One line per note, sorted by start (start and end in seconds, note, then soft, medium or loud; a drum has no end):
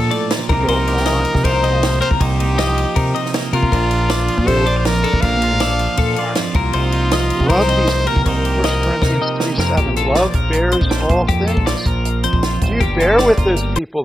0.00 0.29 A#2 medium
0.00 0.50 F3 medium
0.00 0.48 D4 medium
0.00 0.51 F4 medium
0.00 0.12 A4 medium
0.00 0.31 A4 loud
0.11 0.30 A2 medium
0.11 0.49 D5 medium
0.11 ride medium
0.30 0.49 A#2 medium
0.30 snare loud
0.30 ride medium
0.49 0.65 C2 medium
0.49 1.06 C3 medium
0.49 1.06 F3 medium
0.49 1.83 A#3 medium
0.49 0.68 D#4 medium
0.49 0.88 G4 medium
0.49 0.68 A#4 medium
0.49 1.46 A#4 loud
0.49 kick loud
0.49 ride medium
0.68 1.24 C2 medium
0.68 1.45 D#4 medium
0.68 1.06 C5 medium
0.68 ride medium
0.88 1.99 G4 medium
0.88 ride medium
0.97 snare soft
1.06 2.58 F3 medium
1.06 1.44 D#5 medium
1.06 snare loud
1.06 ride medium
1.25 ride medium
1.34 1.43 C3 loud
1.34 kick medium
1.34 snare soft
1.44 2.00 C2 loud
1.44 1.99 D#4 medium
1.44 1.63 A#4 medium
1.44 2.01 C5 loud
1.44 kick medium
1.44 ride medium
1.63 1.99 C3 medium
1.63 2.00 D#5 medium
1.63 ride medium
1.83 2.01 A#3 medium
1.83 snare loud
1.83 ride medium
2.01 2.58 C3 medium
2.01 3.35 A#3 medium
2.01 2.20 A#4 medium
2.01 2.10 C5 medium
2.01 ride medium
2.11 2.19 C2 medium
2.11 kick medium
2.20 2.84 C2 medium
2.20 2.38 D#4 medium
2.20 3.22 G4 loud
2.20 2.58 C5 medium
2.20 kick medium
2.20 ride medium
2.39 2.95 D#4 medium
2.39 ride medium
2.58 4.29 F3 medium
2.58 2.96 D#5 medium
2.58 snare loud
2.58 ride medium
2.78 ride medium
2.96 3.12 C3 medium
2.96 3.51 D#4 medium
2.96 3.15 A#4 medium
2.96 kick medium
2.96 ride medium
3.14 3.50 C3 medium
3.14 3.53 D#5 medium
3.14 ride medium
3.26 snare soft
3.34 3.54 A#3 medium
3.34 snare loud
3.34 ride medium
3.53 3.69 C3 medium
3.53 3.70 C3 medium
3.53 3.73 A#3 medium
3.53 4.49 F4 medium
3.53 3.71 A#4 medium
3.53 ride medium
3.63 kick medium
3.72 4.27 A#1 medium
3.72 4.86 A#2 medium
3.72 3.93 D4 medium
3.72 4.10 A#4 medium
3.72 kick medium
3.72 ride medium
3.91 4.11 D4 medium
3.91 ride medium
4.10 4.66 D4 medium
4.10 4.47 D5 medium
4.10 snare loud
4.10 ride medium
4.28 5.80 F3 medium
4.28 ride medium
4.37 4.46 A#2 loud
4.37 kick medium
4.47 5.03 A#1 medium
4.47 4.66 A4 medium
4.47 4.78 C5 loud
4.47 kick medium
4.47 ride medium
4.66 4.76 D4 medium
4.66 5.04 D5 medium
4.66 ride medium
4.76 5.23 F4 soft
4.76 4.87 C5 medium
4.85 5.23 F2 medium
4.85 5.23 A#4 loud
4.85 snare loud
4.85 ride medium
5.04 5.21 D4 medium
5.04 5.23 A4 medium
5.04 ride medium
5.13 5.21 A#1 medium
5.13 kick medium
5.21 5.86 A#1 medium
5.21 6.37 A#2 medium
5.21 6.54 D4 medium
5.21 5.61 A#4 medium
5.21 6.36 F5 loud
5.21 kick medium
5.21 ride medium
5.42 6.19 F4 medium
5.42 ride medium
5.60 6.54 A4 medium
5.60 5.99 D5 medium
5.60 snare loud
5.60 ride medium
5.79 7.11 F3 medium
5.79 ride medium
5.97 6.14 A#2 medium
5.97 6.17 A4 medium
5.97 kick medium
5.97 ride medium
6.16 6.74 F4 medium
6.16 6.56 D5 medium
6.16 ride medium
6.35 6.56 F2 medium
6.35 snare medium
6.35 ride medium
6.54 6.71 C2 medium
6.54 7.12 C3 medium
6.54 7.88 A#3 medium
6.54 7.50 F4 medium
6.54 6.74 A#4 medium
6.54 kick loud
6.54 ride medium
6.73 7.30 C2 medium
6.73 6.93 D#4 medium
6.73 7.12 C5 medium
6.73 ride medium
6.92 7.50 D#4 medium
6.92 ride medium
7.11 8.63 F3 medium
7.11 7.50 D#5 medium
7.11 snare loud
7.11 ride medium
7.30 ride medium
7.40 7.48 C3 loud
7.40 kick medium
7.48 8.05 C2 medium
7.48 8.04 D#4 medium
7.48 7.69 A#4 medium
7.48 8.09 C5 loud
7.48 kick medium
7.48 ride medium
7.60 snare soft
7.68 8.04 C3 medium
7.68 8.07 D#5 medium
7.68 ride medium
7.87 8.06 A#3 medium
7.87 snare loud
7.87 ride medium
8.06 8.63 C3 medium
8.06 9.39 A#3 medium
8.06 8.26 A#4 medium
8.06 8.24 A#4 medium
8.06 ride medium
8.16 8.24 C2 medium
8.16 kick medium
8.25 8.89 C2 medium
8.25 9.00 D#4 medium
8.25 9.54 A#4 medium
8.25 8.64 C5 medium
8.25 kick medium
8.25 ride medium
8.45 9.56 G4 medium
8.45 ride medium
8.64 10.14 F3 medium
8.64 9.02 D#5 medium
8.64 snare loud
8.64 ride medium
8.83 ride medium
9.01 9.17 C3 medium
9.01 9.56 D#4 medium
9.01 9.21 A#4 medium
9.01 kick medium
9.01 snare medium
9.21 9.56 C3 medium
9.21 9.59 D#5 medium
9.40 9.59 A#3 medium
9.40 snare medium
9.58 9.74 F2 loud
9.58 9.75 C3 medium
9.58 11.30 A#3 medium
9.58 9.77 A#4 medium
9.58 snare medium
9.77 10.25 A#1 medium
9.77 10.72 A#2 medium
9.77 9.96 G4 medium
9.77 kick medium
9.77 closed hi-hat medium
9.96 10.90 F4 medium
9.96 10.15 A4 medium
9.96 closed hi-hat medium
10.15 11.66 F3 medium
10.15 10.35 D5 medium
10.15 snare loud
10.15 closed hi-hat medium
10.33 10.74 A#1 medium
10.33 11.10 A#4 medium
10.33 10.72 A#4 medium
10.33 kick medium
10.33 closed hi-hat medium
10.53 closed hi-hat medium
10.72 11.29 F2 medium
10.72 11.10 C5 medium
10.72 closed hi-hat medium
10.81 11.05 A#1 medium
10.81 kick medium
10.90 11.01 D4 medium
10.90 snare loud
10.90 closed hi-hat medium
11.01 11.29 F4 soft
11.09 11.25 A#1 medium
11.09 11.27 C5 medium
11.09 kick medium
11.09 closed hi-hat medium
11.28 11.52 F2 medium
11.28 12.24 A#2 medium
11.28 11.47 G4 medium
11.28 kick loud
11.28 closed hi-hat medium
11.47 12.43 F4 medium
11.47 11.66 A4 medium
11.47 closed hi-hat medium
11.57 11.73 A#1 medium
11.57 kick medium
11.66 12.81 F3 medium
11.66 11.86 D5 medium
11.66 snare loud
11.66 closed hi-hat medium
11.76 snare soft
11.86 12.26 A#1 medium
11.86 12.23 A#4 medium
11.86 12.63 A#4 medium
11.86 kick medium
11.86 closed hi-hat medium
12.05 closed hi-hat medium
12.23 12.80 F2 medium
12.23 12.62 C5 medium
12.23 closed hi-hat medium
12.33 12.57 A#1 medium
12.33 kick medium
12.43 12.82 F4 medium
12.43 snare medium
12.43 closed hi-hat medium
12.61 12.77 A1 medium
12.61 12.79 C5 medium
12.61 kick medium
12.61 closed hi-hat medium
12.80 13.28 G1 medium
12.80 13.79 G2 medium
12.80 13.19 G3 medium
12.80 13.79 A#3 medium
12.80 13.01 F4 medium
12.80 13.00 G4 medium
12.80 13.38 G4 medium
12.80 kick medium
12.80 closed hi-hat medium
13.00 13.38 F4 medium
13.00 13.19 A4 medium
13.00 closed hi-hat medium
13.19 13.79 G3 medium
13.19 13.38 D5 medium
13.19 snare loud
13.19 closed hi-hat medium
13.37 13.77 G1 medium
13.37 13.48 F4 medium
13.37 13.75 A#4 medium
13.37 kick medium
13.37 closed hi-hat medium
13.48 13.79 G4 medium
13.56 closed hi-hat medium
13.76 closed hi-hat medium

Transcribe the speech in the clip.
We could go on and on and on. Live in harmony. Love these people. 1 Corinthians 3 7. Love bears all things. Do you bear with those people